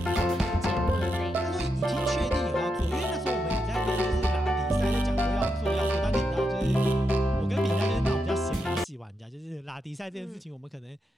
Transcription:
Already playing: F2
0.05 F4 A4 C5
0.16 F2 F4 A4 C5, cross-stick, closed hi-hat, short guiro
0.29 closed hi-hat
0.40 F4 A4 C5, kick, snare, short guiro
0.53 F2
0.64 F2 F4 A4 C5, mid tom, short guiro
0.77 floor tom
0.87 F2 C5, long guiro
1.01 F4 A4 C5
1.12 F4 A4 D5
1.35 F4 A4 C5 E5, short guiro
1.59 C2, short guiro
1.82 F4 A4 C5 D5, long guiro
1.96 F4 A4 C5
2.06 F4 A4 C5 D5, short guiro
2.20 F2
2.30 D#2 F4 A4 C5 D5, short guiro
2.54 F4 A4 C5
2.79 D2, long guiro
2.91 F#4 A4 D5
3.02 F#4 A4 E5
3.26 F#4 A4 E5, short guiro
3.50 A1 A4, short guiro
3.74 F#4 A4 C5 D5, long guiro
3.87 F#4 A4 D5
3.98 F#4 A4 D5, short guiro
4.11 D2
4.22 D2 F#4 A4 D5 F#5, short guiro
4.45 F#4 A4 D5 F#5
4.70 G1 D5, long guiro
4.83 G4 A#4 D5
4.93 G4 A#4 D5
5.17 G4 A#4 D5 F5, short guiro
5.42 D2 E5, short guiro
5.65 G4 A#4 D5, long guiro
5.78 G4 A#4 D5
5.89 G4 A#4 D5, short guiro
6.02 G1
6.13 B1 G4 A#4 C5, short guiro
6.37 G4 A#4 C5 D5
6.61 C2, long guiro
6.74 E4 G4 C5
6.85 E4 G4 C5
7.09 E4 G4 C5, short guiro
7.33 G2
7.57 E4 G4 C5, long guiro
7.69 E4 G4 C5
7.81 E4 G4 C5, short guiro
7.94 C2
8.05 E2 E4 G4 D5, short guiro
8.28 E4 G4 C5
8.52 F2, closed hi-hat, long guiro
8.65 F4 A4 C5
8.76 F4 A4 D5, cross-stick, closed hi-hat

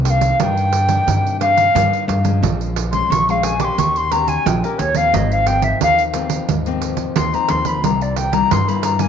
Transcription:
Already playing: C2 C3
0.05 D#3 A#3 D4 G5, pandeiro
0.10 F5
0.21 pandeiro
0.39 G2 D#3 A#3 D4 G5, pandeiro
0.57 pandeiro
0.73 pandeiro
0.88 D#3 A#3 D4, pandeiro
1.07 G2 C3, pandeiro
1.26 pandeiro
1.40 D#3 A#3 D4 F5, pandeiro
1.57 pandeiro
1.74 G2 D#3 A#3 D4, pandeiro
1.93 pandeiro
2.08 G2, pandeiro
2.23 F3 G#3 C#4, pandeiro
2.42 A#1 A#2, pandeiro
2.61 pandeiro
2.76 pandeiro
2.92 F3 G#3 C#4 C6, pandeiro
3.10 A#1 F2 C#6, pandeiro
3.28 F3 G#3 C#4 F5, pandeiro
3.43 G#5, pandeiro
3.59 A#3 C#4 G4 D6, pandeiro
3.64 C6
3.78 D#2 D#3 C#6, pandeiro
3.96 C6, pandeiro
4.11 A#3 C#4 G4 A#5, pandeiro
4.28 G#5, pandeiro
4.46 A#1 A#2 G5, pandeiro
4.63 A#3 C#4 G4 A#4, pandeiro
4.78 D#2 C#5, pandeiro
4.95 F3 A#3 C4 F5, pandeiro
5.13 G#1 G#2 D#5, pandeiro
5.32 F5, pandeiro
5.46 F3 A#3 C4 G5, pandeiro
5.62 E5, pandeiro
5.80 D#2 D#3 F5, pandeiro
5.99 pandeiro
6.14 F3 A#3 C4, pandeiro
6.30 pandeiro
6.48 D#2 G#2, pandeiro
6.66 F3 A#3 C4, pandeiro
6.82 pandeiro
6.97 pandeiro
7.16 D#2 D#3 C6, pandeiro
7.33 F3 A#3 C4 A#5, pandeiro
7.48 D#2 C6, pandeiro
7.65 B5, pandeiro
7.83 C2 C3 G3 A#3 E4 A#5, pandeiro
8.01 D5, pandeiro
8.16 G5, pandeiro
8.32 G3 A#3 E4 A#5, pandeiro
8.50 G2 C6, pandeiro
8.67 G3 A#3 E4 B5, pandeiro
8.83 A#5, pandeiro
8.99 G3 A#3 E4 G#5, pandeiro

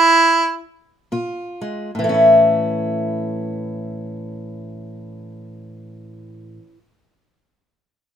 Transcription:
Already playing: E4
1.12 A#2 F4
1.61 G#3
1.95 A2
1.99 E3
2.04 A3
2.09 C#4
2.14 E4

